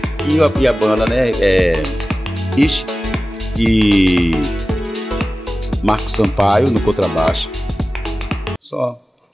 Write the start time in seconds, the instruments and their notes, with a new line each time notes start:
Already playing: string machine A3 E4 F#4
0.04 finger snap, kick, closed hi-hat, shekere
0.19 sub bass F#2, analog polysynth A3 E4 F#4 A4, synth pluck E4 G#4, finger snap, closed hi-hat
0.29 analog polysynth A3 E4 F#4 B4, open hi-hat, shekere
0.45 closed hi-hat, shekere
0.55 sub bass F#1, analog polysynth A3 E4 F#4 G#4, synth pluck A4 C#5, string machine G#5, kick, closed hi-hat, shekere
0.71 closed hi-hat
0.81 analog polysynth A3 E4 F#4 G#4, open hi-hat, shekere
0.97 sub bass F#1, analog polysynth A3 E4 F#4 A4, synth pluck A4 C#5, closed hi-hat, shekere
1.07 finger snap, kick, closed hi-hat, shekere
1.33 sub bass F#1, synth pluck A4 C#5, open hi-hat, shekere
1.49 closed hi-hat, shekere
1.59 kick, closed hi-hat, shekere
1.74 sub bass F#1, synth pluck A4 C#5, finger snap
1.84 finger snap, open hi-hat, shekere
2.00 finger snap, closed hi-hat, shekere
2.10 finger snap, kick, closed hi-hat, shekere
2.26 sub bass F#2, finger snap
2.36 open hi-hat, shekere
2.52 synth pluck F#4 A4, closed hi-hat, shekere
2.62 sub bass F#1, analog polysynth A3 E4 F#4 G#4, kick, closed hi-hat, shekere
2.78 closed hi-hat
2.88 analog polysynth A3 E4 F#4 G#4, synth pluck A4 C#5, open hi-hat, shekere
3.04 sub bass F#1, analog polysynth A3 E4 F#4 G#4, closed hi-hat, shekere
3.14 finger snap, kick, closed hi-hat, shekere
3.40 sub bass F#1, open hi-hat, shekere
3.55 kick, closed hi-hat, shekere
3.66 kick, closed hi-hat, shekere
3.81 sub bass E1, finger snap
3.91 synth pluck E4 G#4, finger snap, open hi-hat, shekere
4.07 finger snap, closed hi-hat, shekere
4.17 finger snap, kick, closed hi-hat, shekere
4.33 sub bass F#1, analog polysynth A3 E4 F#4 A4, synth pluck A3 F#4, finger snap, closed hi-hat
4.43 analog polysynth A3 E4 F#4 B4, open hi-hat, shekere
4.59 closed hi-hat, shekere
4.69 sub bass F#1, analog polysynth A3 E4 F#4 G#4, string machine F#4, synth pluck F#4 A4, kick, closed hi-hat, shekere
4.85 closed hi-hat
4.95 analog polysynth A3 E4 F#4 G#4, open hi-hat, shekere
5.11 sub bass F#1, analog polysynth A3 E4 F#4 A4, synth pluck G#4 B4, closed hi-hat, shekere
5.21 finger snap, kick, closed hi-hat, shekere
5.47 sub bass F#1, synth pluck G#4 B4, open hi-hat, shekere
5.62 closed hi-hat, shekere
5.73 kick, closed hi-hat, shekere
5.88 sub bass F#1, synth pluck F#4 A4, finger snap
5.98 finger snap, open hi-hat, shekere
6.14 finger snap, closed hi-hat, shekere
6.24 finger snap, kick, closed hi-hat, shekere
6.40 sub bass F#2, finger snap
6.50 open hi-hat, shekere
6.66 synth pluck A3 F#4, closed hi-hat, shekere
6.76 sub bass F#1, analog polysynth A3 E4 F#4 G#4, kick, closed hi-hat, shekere
6.92 closed hi-hat
7.02 analog polysynth A3 E4 F#4 G#4, synth pluck F#4 A4, open hi-hat, shekere
7.17 sub bass F#1, analog polysynth A3 E4 F#4 G#4, closed hi-hat, shekere
7.28 finger snap, kick, closed hi-hat, shekere
7.54 sub bass F#1, open hi-hat, shekere
7.69 kick, closed hi-hat, shekere
7.80 kick, closed hi-hat, shekere
7.95 sub bass F#1, finger snap
8.05 synth pluck E4 G#4, finger snap, open hi-hat, shekere
8.21 finger snap, closed hi-hat, shekere
8.31 finger snap, kick, closed hi-hat, shekere
8.47 sub bass F#2, analog polysynth A3 E4 F#4 A4, synth pluck E4 G#4, finger snap, closed hi-hat